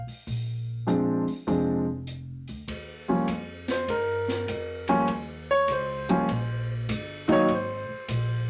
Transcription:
0.07 muted upright bass stroke, open hi-hat
0.27 upright bass A#1, kick, open hi-hat
0.87 grand piano F3 G#3 C4 D4, closed hi-hat
1.28 muted upright bass stroke, open hi-hat
1.47 upright bass F1, grand piano F3 G#3 C4 D4, kick, open hi-hat
2.07 closed hi-hat
2.48 upright bass D2, open hi-hat
2.68 upright bass D#2, kick, ride
3.08 grand piano F3 G3 A#3 C#4
3.27 upright bass F2, kick, hi-hat pedal, ride
3.68 grand piano C5, snare, ride
3.88 upright bass G2, grand piano A#4, kick, ride
4.28 snare
4.48 upright bass F2, kick, hi-hat pedal, ride
4.88 grand piano F3 G3 A#3 C#4, ride
5.08 upright bass D#2, kick, ride
5.51 grand piano C#5
5.68 upright bass C#2, kick, hi-hat pedal, ride
5.72 grand piano C5
6.09 grand piano F3 G3 A#3 C#4, ride
6.29 upright bass A#1, kick, ride
6.89 upright bass G1, kick, hi-hat pedal, ride
7.28 grand piano D#3 F#3 A#3 D#4, ride
7.32 grand piano C#5
7.48 upright bass G#1, kick, ride
7.54 grand piano C5
7.89 muted upright bass stroke
8.08 upright bass A#1, kick, hi-hat pedal, ride

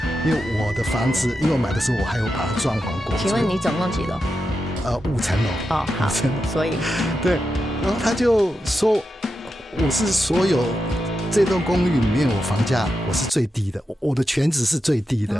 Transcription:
Already playing: lead electric guitar A5
0.03 fingered electric bass E1, overdriven electric guitar E2 B2 E3, kick
0.18 snare
0.31 fingered electric bass E1, overdriven electric guitar E2 B2, lead electric guitar B5, snare, open hi-hat, tambourine
0.46 snare
0.59 fingered electric bass E1, overdriven electric guitar E2 B2
0.87 fingered electric bass B0, overdriven electric guitar B1 F#2 B2, kick, open hi-hat
1.14 fingered electric bass B0, overdriven electric guitar B1 F#2
1.41 fingered electric bass B0, overdriven electric guitar B1 F#2 B2, snare, open hi-hat, tambourine
1.70 overdriven electric guitar B1 F#2, fingered electric bass B1, lead electric guitar A5, kick
1.99 fingered electric bass B0, overdriven electric guitar B1 F#2, kick, open hi-hat
2.26 fingered electric bass B0, overdriven electric guitar B1 F#2 B2, lead electric guitar E5, kick
2.53 fingered electric bass B0, overdriven electric guitar B1 F#2, lead electric guitar D5, snare, open hi-hat, tambourine
2.82 fingered electric bass B0, overdriven electric guitar B1 F#2, lead electric guitar C#5
3.11 fingered electric bass A1, overdriven electric guitar A2 E3 A3, kick, open hi-hat
3.39 fingered electric bass A1, overdriven electric guitar A2 E3
3.64 fingered electric bass A1, overdriven electric guitar A2 E3 A3, snare, open hi-hat, tambourine
3.94 fingered electric bass E1, overdriven electric guitar A2 E3, kick
4.21 fingered electric bass F#1, overdriven electric guitar F#2 C#3 F#3, kick, open hi-hat
4.49 fingered electric bass F#1, overdriven electric guitar F#2 C#3 F#3, kick
4.65 snare
4.76 fingered electric bass F#1, overdriven electric guitar F#2 C#3, kick, tambourine
4.91 kick
5.05 fingered electric bass F#1, overdriven electric guitar F#2 C#3, kick
5.19 snare
5.32 fingered electric bass B0, overdriven electric guitar B1 F#2 B2, kick, crash
5.60 fingered electric bass B0, overdriven electric guitar B1 F#2, ride, tambourine
5.87 fingered electric bass A1, overdriven electric guitar A2 E3 A3, snare, ride, tambourine
6.15 ride, tambourine
6.43 kick, ride, tambourine
6.72 ride, tambourine
6.98 fingered electric bass B0, overdriven electric guitar B1 F#2 B2, snare, ride, tambourine
7.26 fingered electric bass D1, overdriven electric guitar D2 A2 D3, kick, ride, tambourine
7.55 kick, ride
7.82 fingered electric bass B0, overdriven electric guitar B1 F#2 B2, kick, ride
8.10 fingered electric bass B0, overdriven electric guitar B1 F#2, snare, ride, tambourine
8.39 ride, tambourine
8.66 muted overdriven electric guitar stroke, muted fingered electric bass stroke, kick, ride, tambourine
8.95 ride, tambourine
9.22 snare, ride, tambourine
9.38 snare
9.51 ride, tambourine
9.77 fingered electric bass B0, overdriven electric guitar B1 F#2 B2, kick, ride
10.06 fingered electric bass B0, overdriven electric guitar B1 F#2, ride, tambourine
10.33 fingered electric bass A1, overdriven electric guitar A2 E3 A3, snare, ride, tambourine
10.61 ride, tambourine
10.89 kick, ride, tambourine
11.19 ride, tambourine
11.35 snare
11.46 fingered electric bass B0, overdriven electric guitar B1 F#2 B2, snare, ride, tambourine
11.73 fingered electric bass D1, overdriven electric guitar D2 A2 D3, kick, ride, tambourine
12.01 fingered electric bass E1, overdriven electric guitar E2 B2 E3, kick, ride, tambourine
12.29 fingered electric bass F#1, overdriven electric guitar F#2 C#3 F#3, ride, tambourine
12.56 ride, tambourine
12.60 snare
12.84 fingered electric bass A1, overdriven electric guitar A2 E3 A3, kick, ride, tambourine
13.12 fingered electric bass B0, overdriven electric guitar B1 F#2 B2, kick, ride, tambourine

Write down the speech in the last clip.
因为我的房子，因为我买的时候我还有把它装潢过。请问你总共几楼？呃，五层楼。哦，好，五层楼。所以，嗯、对，然后他就说我是所有这栋公寓里面我房价我是最低的，我的全值是最低的。